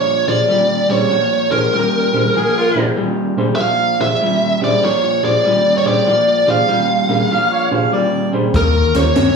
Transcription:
Already playing: A#2 F3 C#5
0.27 A#2 F3 D4 G4 G#4 C5 D5
0.48 A#2 G3
0.89 A#2 G3 D4 G4 G#4 C5 C#5
1.10 A#2 F3
1.51 A#2 F3 D4 G4 G#4 A#4 C5
1.73 A#2 G3
2.13 A#2 G3 D4 G4 G#4 C5
2.35 A#2 F3 G#4
2.58 F4
2.76 A#2 F3 D4 G4 G#4 C5
2.96 A#2 G3
3.38 A#2 G3 D4 G4 G#4 C5
3.56 A#2 F3 E5
3.60 F5
3.99 A#2 F3 D4 G4 G#4 C5 E5
4.21 A#2 G3
4.61 A#2 G3 D4 G4 G#4 C5 D5
4.82 A#2 F3 C#5
5.22 A#2 F3 D4 G4 G#4 C5 D5
5.45 A#2 G3
5.78 C#5
5.85 A#2 G3 D4 G4 G#4 C5 D5
6.06 A#2 F3
6.46 A#2 F3 D4 G4 G#4 C5 F5
6.68 A#2 G3
7.09 A#2 G3 D4 G4 G#4 A#4
7.31 A#2 F3 F5
7.52 C#5
7.71 A#2 F3 D4 G4 G#4 C5 F5
7.92 A#2 G3 D5
8.33 A#2 G3 D4 G4 G#4 C5
8.54 D#2 D#3 A#3 A#4, kick, snare, closed hi-hat
8.95 D#2 D#3 A#3 C#4 F4 G4 C5 C#5, snare, closed hi-hat
9.16 G2 D#3 C4, snare, closed hi-hat

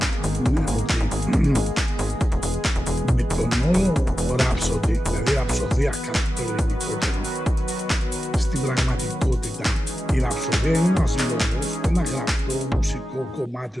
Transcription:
Already playing: D#3 G#3 A#3 B3 G#4
0.02 kick, clap, closed hi-hat, shaker
0.13 closed hi-hat
0.24 G#1, open hi-hat, shaker
0.35 closed hi-hat, shaker
0.46 kick, closed hi-hat, shaker
0.57 G#1, closed hi-hat
0.68 G#1, open hi-hat, shaker
0.79 closed hi-hat, shaker
0.89 kick, clap, closed hi-hat, shaker
1.00 G#1, closed hi-hat
1.11 G#1, open hi-hat, shaker
1.22 closed hi-hat, shaker
1.33 kick, closed hi-hat, shaker
1.44 closed hi-hat
1.55 G#1, open hi-hat, shaker
1.66 closed hi-hat, shaker
1.77 kick, clap, closed hi-hat, shaker
1.88 closed hi-hat
1.99 G#1, open hi-hat, shaker
2.10 closed hi-hat, shaker
2.21 E3 B4, kick, closed hi-hat, shaker
2.32 E1, closed hi-hat
2.43 E1, open hi-hat, shaker
2.54 closed hi-hat, shaker
2.65 kick, clap, closed hi-hat, shaker
2.75 E1, closed hi-hat
2.86 E1, open hi-hat, shaker
2.97 closed hi-hat, shaker
3.08 kick, closed hi-hat, shaker
3.19 closed hi-hat
3.30 E1, open hi-hat, shaker
3.41 closed hi-hat, shaker
3.52 kick, clap, closed hi-hat, shaker
3.63 closed hi-hat
3.74 E1, open hi-hat, shaker
3.85 closed hi-hat, shaker
3.96 kick, closed hi-hat, shaker
4.07 E1, closed hi-hat, shaker
4.18 E1, open hi-hat, shaker
4.29 closed hi-hat, shaker
4.40 kick, clap, closed hi-hat, shaker
4.51 E1, closed hi-hat, shaker
4.62 E1, open hi-hat, shaker
4.73 closed hi-hat, shaker
4.83 kick, closed hi-hat, shaker
4.95 closed hi-hat
5.05 E1, open hi-hat, shaker
5.17 closed hi-hat, shaker
5.27 kick, clap, closed hi-hat, shaker
5.38 closed hi-hat
5.49 B1, open hi-hat, shaker
5.60 closed hi-hat, shaker
5.71 D#3 F#3 F#4, kick, closed hi-hat, shaker
5.82 closed hi-hat
5.93 open hi-hat, shaker
6.04 closed hi-hat, shaker
6.15 kick, clap, closed hi-hat, shaker
6.26 closed hi-hat
6.37 open hi-hat, shaker
6.48 closed hi-hat, shaker
6.59 kick, closed hi-hat, shaker
6.70 closed hi-hat
6.81 open hi-hat, shaker
6.92 closed hi-hat, shaker
7.02 kick, clap, closed hi-hat, shaker
7.14 closed hi-hat
7.25 open hi-hat, shaker
7.36 closed hi-hat, shaker
7.46 kick, closed hi-hat, shaker
7.57 closed hi-hat
7.68 open hi-hat, shaker
7.79 closed hi-hat, shaker
7.90 kick, clap, closed hi-hat, shaker
8.01 closed hi-hat
8.12 open hi-hat, shaker
8.23 closed hi-hat, shaker
8.34 kick, closed hi-hat, shaker
8.45 closed hi-hat
8.56 open hi-hat, shaker
8.67 closed hi-hat, shaker
8.78 kick, clap, closed hi-hat, shaker
8.89 closed hi-hat
8.99 open hi-hat, shaker
9.10 closed hi-hat, shaker
9.21 E3 G#3 C#4 D#4 G#4, kick, closed hi-hat, shaker
9.32 closed hi-hat
9.43 open hi-hat, shaker
9.54 closed hi-hat, shaker
9.65 kick, clap, closed hi-hat, shaker
9.76 closed hi-hat
9.87 open hi-hat, shaker
9.98 closed hi-hat, shaker
10.09 kick, closed hi-hat, shaker
10.20 closed hi-hat
10.31 open hi-hat, shaker
10.42 closed hi-hat, shaker
10.53 kick, clap, closed hi-hat, shaker
10.64 closed hi-hat
10.75 open hi-hat, shaker
10.86 closed hi-hat, shaker
10.97 kick, closed hi-hat, shaker
11.08 closed hi-hat
11.19 clap, open hi-hat, shaker
11.30 closed hi-hat, shaker
11.40 kick, clap, closed hi-hat, shaker
11.51 closed hi-hat
11.62 open hi-hat, shaker
11.73 closed hi-hat, shaker
11.84 kick, closed hi-hat, shaker
11.95 closed hi-hat, shaker
12.06 open hi-hat, shaker
12.17 closed hi-hat, shaker
12.28 kick, clap, closed hi-hat, shaker
12.39 closed hi-hat
12.50 open hi-hat, shaker
12.61 closed hi-hat, shaker
12.72 G#1, kick

